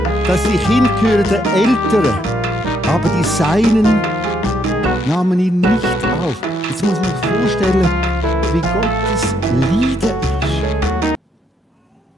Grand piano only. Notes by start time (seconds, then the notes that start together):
0.05 F3 F4 F5
0.46 G#3 G#4 A#4
0.65 F3 F4 F5
1.05 G#3 G#4 A#4
1.45 D#3 D#4 D#5
1.84 D#3 D#4 D#5
2.25 G3 G4 A#4
2.64 G3 G4 A#4
3.04 G3 G4 G#4
3.25 D#3 D#4 D#5
3.65 G3 G4 G#4
3.85 D#3 D#4 D#5
4.24 G#3 G4 G#4
4.64 D#3 D#4 D#5
4.84 F#4 A4 B4
5.64 F#4 A4 B4
5.84 F#4 A4 B4
6.03 F#4 A4 B4
6.44 E3 E4 E5
6.84 G#3 G#4 B4
7.23 E3 E4 E5
7.44 G#3 G#4 B4
7.83 F3 F4 F5
8.24 A3 A4 B4
8.63 F3 F4 F5
9.03 A3 A4 B4
9.43 E3 E4 E5
9.62 E3 E4 E5
10.03 A3 A4 C#5
10.43 E3 E4 E5
10.63 A3 A4 C#5
11.02 D#3 D#4 D#5